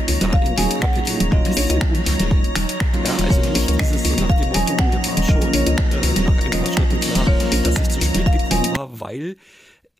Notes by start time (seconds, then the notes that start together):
Already playing: F#3 A#3 C#4 D#4 F4 C#5 D#5 A#5
0.08 C#2, open hi-hat, low conga
0.21 D#1, snare, closed hi-hat, high conga
0.33 F5, kick, muted conga, shaker
0.46 closed hi-hat
0.56 D#1 F#3 A#3 C#4 D#4 G#4 G#5, open hi-hat, high conga, shaker
0.71 closed hi-hat
0.82 F#5, finger snap, kick, snare
0.96 closed hi-hat, high conga
1.07 open hi-hat, shaker
1.20 D#1, closed hi-hat, muted conga
1.31 D#1 F#3 A#3 C#4 D#4 F4 D#5, kick, shaker
1.45 closed hi-hat, high conga
1.57 A#1 C#5, open hi-hat, shaker
1.70 C#2 D#5, closed hi-hat, muted conga
1.81 finger snap, kick, snare, high conga
1.94 snare, closed hi-hat
2.06 C#2, open hi-hat, muted conga, low conga, shaker
2.19 D#1, snare, closed hi-hat, high conga
2.31 kick, shaker
2.44 closed hi-hat
2.55 D#1, finger snap, open hi-hat, muted conga, high conga
2.69 closed hi-hat
2.80 finger snap, kick, snare
2.93 F#3 A#3 C#4 D#4 F4, closed hi-hat, muted conga, high conga
3.05 F#3 A#3 C#4 D#4 F4, open hi-hat
3.19 D#1, closed hi-hat
3.29 D#1 F3 A#3 C#4 F4 A#4 C#5, kick, shaker
3.43 snare, closed hi-hat, high conga
3.54 A#1, open hi-hat, muted conga, shaker
3.68 C#2, closed hi-hat
3.79 D#5, finger snap, kick, snare, high conga
3.93 closed hi-hat, muted conga
4.05 C#2, open hi-hat, low conga, shaker
4.18 D#1, snare, closed hi-hat, high conga
4.29 F5, kick, shaker
4.43 closed hi-hat, muted conga
4.53 D#1 F3 A#3 C#4 D#5 G#5, open hi-hat, high conga, shaker
4.67 closed hi-hat
4.79 F#5, finger snap, kick, snare, muted conga
4.92 closed hi-hat, high conga
5.04 open hi-hat
5.17 D#1, closed hi-hat
5.28 D#1 F3 A#3 C#4 F4 A#4 D#5, kick, muted conga, shaker
5.41 closed hi-hat, high conga
5.53 A#1 C#5, open hi-hat, shaker
5.66 C#2 D#5, closed hi-hat, muted conga
5.78 finger snap, kick, snare, high conga, shaker
5.91 snare, closed hi-hat
6.03 C#2, open hi-hat, low conga, shaker
6.16 D#1, snare, closed hi-hat, muted conga, high conga
6.27 kick, shaker
6.41 closed hi-hat
6.51 D#1 F3 A#3 C#4 F4 D#5, finger snap, open hi-hat, muted conga, high conga, shaker
6.66 closed hi-hat
6.77 finger snap, kick, snare
6.90 closed hi-hat, high conga
7.02 open hi-hat, muted conga
7.15 D#1, closed hi-hat
7.26 D#1 F3 A#3 C#4 F4 A#4 C#5, kick, shaker
7.40 snare, closed hi-hat, muted conga, high conga
7.52 A#1, open hi-hat, shaker
7.65 C#2, closed hi-hat
7.76 D#5, finger snap, kick, snare, high conga
7.90 closed hi-hat, muted conga
8.01 C#2, open hi-hat, low conga
8.14 D#1, snare, closed hi-hat, high conga
8.26 F5, kick, muted conga, shaker
8.39 closed hi-hat
8.50 D#1 F3 A#3 C#4 F4 D#5 G#5, open hi-hat, high conga, shaker
8.64 closed hi-hat